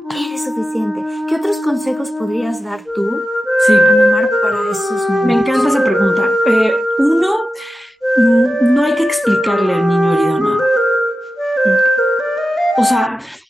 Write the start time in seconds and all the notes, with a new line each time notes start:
0.03 D#4
2.86 A#4
3.45 C5
4.31 A#4
4.52 G#4
4.72 G4
5.54 G#4
5.74 C5
5.92 A#4
8.02 C5
8.46 D5
9.24 A#4
9.46 G#4
9.66 G4
10.41 G#4
10.59 C5
10.77 A#4
11.37 D5
11.57 C5
11.98 A#4
12.20 D5
12.38 D#5
12.57 F5
12.74 G5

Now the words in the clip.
Eres suficiente. ¿Qué otros consejos podrías dar tú Sí. Anamar, para esos momentos. Me encanta esa pregunta. Eh, uno, no hay que explicarle al niño herido nada. O sea,